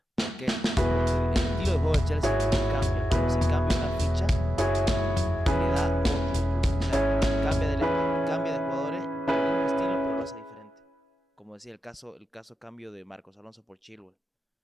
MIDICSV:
0, 0, Header, 1, 4, 480
1, 0, Start_track
1, 0, Key_signature, 4, "minor"
1, 0, Tempo, 587084
1, 628, Time_signature, 4, 2, 24, 8
1, 9944, End_track
2, 0, Start_track
2, 0, Title_t, "Grand piano"
2, 0, Program_c, 0, 0
2, 628, Note_on_c, 0, 64, 72
2, 629, Note_on_c, 0, 66, 69
2, 630, Note_on_c, 0, 68, 64
2, 632, Note_on_c, 0, 47, 58
2, 635, Note_on_c, 0, 71, 82
2, 769, Control_c, 0, 64, 127
2, 1317, Note_off_c, 0, 47, 0
2, 1450, Note_off_c, 0, 64, 0
2, 1450, Note_off_c, 0, 66, 0
2, 1451, Note_off_c, 0, 68, 0
2, 1453, Note_off_c, 0, 71, 0
2, 1824, Note_on_c, 0, 64, 81
2, 1825, Note_on_c, 0, 66, 77
2, 1830, Note_on_c, 0, 68, 76
2, 1830, Note_on_c, 0, 73, 91
2, 2447, Note_off_c, 0, 64, 0
2, 2448, Note_off_c, 0, 66, 0
2, 2450, Note_off_c, 0, 68, 0
2, 2450, Note_off_c, 0, 73, 0
2, 2540, Note_on_c, 0, 64, 71
2, 2542, Note_on_c, 0, 66, 68
2, 2544, Note_on_c, 0, 47, 70
2, 2545, Note_on_c, 0, 68, 68
2, 2548, Note_on_c, 0, 71, 82
2, 3233, Note_off_c, 0, 47, 0
2, 3365, Note_off_c, 0, 64, 0
2, 3366, Note_off_c, 0, 66, 0
2, 3368, Note_off_c, 0, 68, 0
2, 3369, Note_off_c, 0, 71, 0
2, 3745, Note_on_c, 0, 64, 78
2, 3748, Note_on_c, 0, 66, 69
2, 3748, Note_on_c, 0, 68, 78
2, 3752, Note_on_c, 0, 73, 86
2, 4368, Note_off_c, 0, 64, 0
2, 4369, Note_off_c, 0, 66, 0
2, 4369, Note_off_c, 0, 68, 0
2, 4371, Note_off_c, 0, 73, 0
2, 4467, Note_on_c, 0, 61, 80
2, 4468, Note_on_c, 0, 52, 64
2, 4469, Note_on_c, 0, 64, 68
2, 4469, Note_on_c, 0, 68, 75
2, 4473, Note_on_c, 0, 71, 84
2, 4479, Control_c, 0, 64, 0
2, 4618, Control_c, 0, 64, 127
2, 5155, Note_off_c, 0, 52, 0
2, 5289, Note_off_c, 0, 61, 0
2, 5290, Note_off_c, 0, 64, 0
2, 5290, Note_off_c, 0, 68, 0
2, 5292, Note_off_c, 0, 71, 0
2, 5663, Note_on_c, 0, 61, 88
2, 5666, Note_on_c, 0, 64, 81
2, 5669, Note_on_c, 0, 73, 90
2, 5671, Note_on_c, 0, 68, 79
2, 6287, Note_off_c, 0, 61, 0
2, 6288, Note_off_c, 0, 64, 0
2, 6290, Note_off_c, 0, 73, 0
2, 6291, Note_off_c, 0, 68, 0
2, 6386, Note_on_c, 0, 61, 75
2, 6387, Note_on_c, 0, 64, 68
2, 6388, Note_on_c, 0, 52, 69
2, 6390, Note_on_c, 0, 68, 65
2, 6396, Note_on_c, 0, 71, 86
2, 7076, Note_off_c, 0, 52, 0
2, 7209, Note_off_c, 0, 61, 0
2, 7210, Note_off_c, 0, 64, 0
2, 7211, Note_off_c, 0, 68, 0
2, 7214, Note_off_c, 0, 71, 0
2, 7584, Note_on_c, 0, 61, 86
2, 7586, Note_on_c, 0, 64, 74
2, 7590, Note_on_c, 0, 71, 93
2, 7591, Note_on_c, 0, 68, 67
2, 8209, Note_off_c, 0, 61, 0
2, 8209, Note_off_c, 0, 64, 0
2, 8212, Note_off_c, 0, 68, 0
2, 8212, Note_off_c, 0, 71, 0
2, 8320, Control_c, 0, 64, 0
2, 9944, End_track
3, 0, Start_track
3, 0, Title_t, "Fingered electric bass"
3, 0, Program_c, 1, 33
3, 631, Note_on_c, 1, 28, 81
3, 1317, Note_off_c, 1, 28, 0
3, 1344, Note_on_c, 1, 28, 84
3, 1793, Note_off_c, 1, 28, 0
3, 1827, Note_on_c, 1, 32, 86
3, 2514, Note_off_c, 1, 32, 0
3, 2549, Note_on_c, 1, 28, 89
3, 3235, Note_off_c, 1, 28, 0
3, 3269, Note_on_c, 1, 28, 76
3, 3716, Note_off_c, 1, 28, 0
3, 3746, Note_on_c, 1, 30, 71
3, 4434, Note_off_c, 1, 30, 0
3, 4468, Note_on_c, 1, 28, 107
3, 5155, Note_off_c, 1, 28, 0
3, 5186, Note_on_c, 1, 28, 93
3, 5634, Note_off_c, 1, 28, 0
3, 5670, Note_on_c, 1, 32, 74
3, 6356, Note_off_c, 1, 32, 0
3, 9944, End_track
4, 0, Start_track
4, 0, Title_t, "Drums"
4, 149, Note_on_c, 9, 38, 58
4, 231, Note_off_c, 9, 38, 0
4, 391, Note_on_c, 9, 38, 75
4, 472, Note_off_c, 9, 38, 0
4, 526, Note_on_c, 9, 38, 88
4, 608, Note_off_c, 9, 38, 0
4, 629, Note_on_c, 9, 36, 105
4, 629, Note_on_c, 9, 42, 71
4, 711, Note_off_c, 9, 36, 0
4, 711, Note_off_c, 9, 42, 0
4, 875, Note_on_c, 9, 42, 55
4, 957, Note_off_c, 9, 42, 0
4, 1110, Note_on_c, 9, 38, 107
4, 1111, Note_on_c, 9, 36, 99
4, 1111, Note_on_c, 9, 42, 83
4, 1192, Note_off_c, 9, 38, 0
4, 1193, Note_off_c, 9, 36, 0
4, 1193, Note_off_c, 9, 42, 0
4, 1350, Note_on_c, 9, 42, 56
4, 1432, Note_off_c, 9, 42, 0
4, 1587, Note_on_c, 9, 42, 65
4, 1589, Note_on_c, 9, 36, 92
4, 1669, Note_off_c, 9, 42, 0
4, 1671, Note_off_c, 9, 36, 0
4, 1827, Note_on_c, 9, 42, 58
4, 1909, Note_off_c, 9, 42, 0
4, 1961, Note_on_c, 9, 42, 48
4, 2043, Note_off_c, 9, 42, 0
4, 2060, Note_on_c, 9, 42, 77
4, 2065, Note_on_c, 9, 38, 89
4, 2070, Note_on_c, 9, 36, 79
4, 2142, Note_off_c, 9, 42, 0
4, 2147, Note_off_c, 9, 38, 0
4, 2151, Note_off_c, 9, 36, 0
4, 2306, Note_on_c, 9, 43, 50
4, 2309, Note_on_c, 9, 42, 65
4, 2388, Note_off_c, 9, 43, 0
4, 2391, Note_off_c, 9, 42, 0
4, 2547, Note_on_c, 9, 42, 78
4, 2548, Note_on_c, 9, 36, 90
4, 2628, Note_off_c, 9, 42, 0
4, 2629, Note_off_c, 9, 36, 0
4, 2790, Note_on_c, 9, 43, 56
4, 2794, Note_on_c, 9, 42, 61
4, 2872, Note_off_c, 9, 43, 0
4, 2876, Note_off_c, 9, 42, 0
4, 3026, Note_on_c, 9, 38, 108
4, 3026, Note_on_c, 9, 42, 97
4, 3029, Note_on_c, 9, 36, 107
4, 3108, Note_off_c, 9, 38, 0
4, 3108, Note_off_c, 9, 42, 0
4, 3111, Note_off_c, 9, 36, 0
4, 3266, Note_on_c, 9, 42, 63
4, 3348, Note_off_c, 9, 42, 0
4, 3506, Note_on_c, 9, 42, 71
4, 3508, Note_on_c, 9, 36, 93
4, 3588, Note_off_c, 9, 42, 0
4, 3590, Note_off_c, 9, 36, 0
4, 3746, Note_on_c, 9, 42, 60
4, 3828, Note_off_c, 9, 42, 0
4, 3882, Note_on_c, 9, 42, 43
4, 3964, Note_off_c, 9, 42, 0
4, 3982, Note_on_c, 9, 42, 72
4, 3987, Note_on_c, 9, 38, 93
4, 3990, Note_on_c, 9, 36, 89
4, 4064, Note_off_c, 9, 42, 0
4, 4069, Note_off_c, 9, 38, 0
4, 4071, Note_off_c, 9, 36, 0
4, 4224, Note_on_c, 9, 43, 56
4, 4227, Note_on_c, 9, 42, 63
4, 4306, Note_off_c, 9, 43, 0
4, 4308, Note_off_c, 9, 42, 0
4, 4467, Note_on_c, 9, 36, 108
4, 4467, Note_on_c, 9, 42, 76
4, 4549, Note_off_c, 9, 36, 0
4, 4549, Note_off_c, 9, 42, 0
4, 4712, Note_on_c, 9, 42, 62
4, 4794, Note_off_c, 9, 42, 0
4, 4948, Note_on_c, 9, 38, 112
4, 4949, Note_on_c, 9, 36, 113
4, 4949, Note_on_c, 9, 42, 88
4, 5030, Note_off_c, 9, 38, 0
4, 5030, Note_off_c, 9, 42, 0
4, 5031, Note_off_c, 9, 36, 0
4, 5187, Note_on_c, 9, 42, 59
4, 5268, Note_off_c, 9, 42, 0
4, 5424, Note_on_c, 9, 42, 72
4, 5427, Note_on_c, 9, 36, 92
4, 5506, Note_off_c, 9, 42, 0
4, 5509, Note_off_c, 9, 36, 0
4, 5563, Note_on_c, 9, 38, 33
4, 5645, Note_off_c, 9, 38, 0
4, 5664, Note_on_c, 9, 42, 58
4, 5746, Note_off_c, 9, 42, 0
4, 5901, Note_on_c, 9, 42, 77
4, 5906, Note_on_c, 9, 38, 100
4, 5909, Note_on_c, 9, 36, 89
4, 5983, Note_off_c, 9, 42, 0
4, 5988, Note_off_c, 9, 38, 0
4, 5991, Note_off_c, 9, 36, 0
4, 6143, Note_on_c, 9, 43, 58
4, 6146, Note_on_c, 9, 42, 69
4, 6225, Note_off_c, 9, 43, 0
4, 6228, Note_off_c, 9, 42, 0
4, 9944, End_track
0, 0, End_of_file